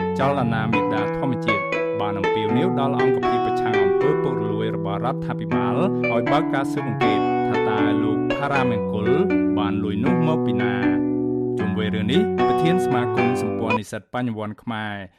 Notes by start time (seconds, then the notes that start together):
Already playing: F#2 B3 D5
0.00 A4
0.21 C#3
0.73 D3 B4
0.97 E3
1.48 C#5
1.72 E4 B4
2.24 A4
2.49 B2
2.99 G4
3.23 E4 F#4
3.74 G4
4.01 E3
5.51 B2
6.04 D5
6.26 D3 E4
6.77 C#3
7.01 B2 D4 F#4
7.54 A4
7.78 D4
8.30 C#5
8.54 F#2 B4
9.06 F#4
9.30 D4
10.06 B2
10.60 F#4
10.82 D4
11.59 F#2
12.14 F#4
12.38 B2 F#4
12.91 A2
13.17 G2 G3 B3 F4 G4
13.70 B4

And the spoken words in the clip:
ចលនាមេដាធម្មជាតិបានអំពាវនាវដល់អង្គភាពប្រឆាំងអំពើពុករលួយរបស់រដ្ឋាភិបាលឲ្យបើកការស៊ើបអង្កេតថាតើលោកផារ៉ាមង្គលបានលួយនោះមកពីណាជុំវិញរឿងនេះប្រធានសមាគមសម្ព័ន្ធនិស្សិតបញ្ញវន្តខ្មែរ